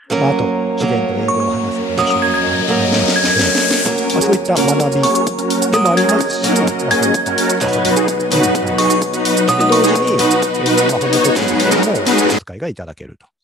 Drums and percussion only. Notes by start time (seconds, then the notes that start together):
2.92 snare
3.08 snare
3.24 snare
3.39 snare
3.55 snare
3.71 snare
3.86 kick, closed hi-hat, shaker
3.98 closed hi-hat, shaker
4.10 open hi-hat
4.21 closed hi-hat, shaker
4.33 kick, closed hi-hat, shaker
4.45 shaker
4.57 open hi-hat
4.68 closed hi-hat, shaker
4.80 kick, closed hi-hat, shaker
4.92 shaker
5.03 open hi-hat
5.15 closed hi-hat, shaker
5.27 kick, closed hi-hat, shaker
5.39 closed hi-hat, shaker
5.50 open hi-hat
5.62 closed hi-hat, shaker
5.74 kick, closed hi-hat, shaker
5.86 closed hi-hat, shaker
5.97 open hi-hat
6.09 closed hi-hat, shaker
6.21 kick, closed hi-hat, shaker
6.33 shaker
6.44 open hi-hat
6.56 closed hi-hat, shaker
6.67 kick, closed hi-hat, shaker
6.79 shaker
6.91 open hi-hat
7.03 closed hi-hat, shaker
7.14 kick, closed hi-hat, shaker
7.26 closed hi-hat, shaker
7.38 open hi-hat
7.50 closed hi-hat, shaker
7.61 kick, closed hi-hat, shaker
7.73 closed hi-hat, shaker
7.85 open hi-hat
7.97 closed hi-hat, shaker
8.08 kick, closed hi-hat, shaker
8.20 shaker
8.32 open hi-hat
8.43 closed hi-hat, shaker
8.55 kick, closed hi-hat, shaker
8.67 shaker
8.78 open hi-hat
8.90 closed hi-hat, shaker
9.02 kick, closed hi-hat, shaker
9.14 closed hi-hat, shaker
9.25 open hi-hat
9.37 closed hi-hat, shaker
9.49 kick, closed hi-hat, shaker
9.60 closed hi-hat, shaker
9.72 open hi-hat
9.84 closed hi-hat, shaker
9.96 kick, closed hi-hat, shaker
10.07 closed hi-hat, shaker
10.19 open hi-hat
10.31 closed hi-hat, shaker
10.42 kick, closed hi-hat, shaker
10.54 shaker
10.66 open hi-hat
10.78 closed hi-hat, shaker
10.89 kick, closed hi-hat, shaker
11.01 closed hi-hat, shaker
11.13 open hi-hat
11.25 closed hi-hat, shaker
11.36 kick, snare, closed hi-hat, shaker
11.48 closed hi-hat, shaker
11.60 open hi-hat
11.71 snare, closed hi-hat, shaker
11.83 kick, closed hi-hat, shaker
11.95 shaker
12.07 snare, open hi-hat
12.18 closed hi-hat, shaker
12.30 kick, snare, closed hi-hat, shaker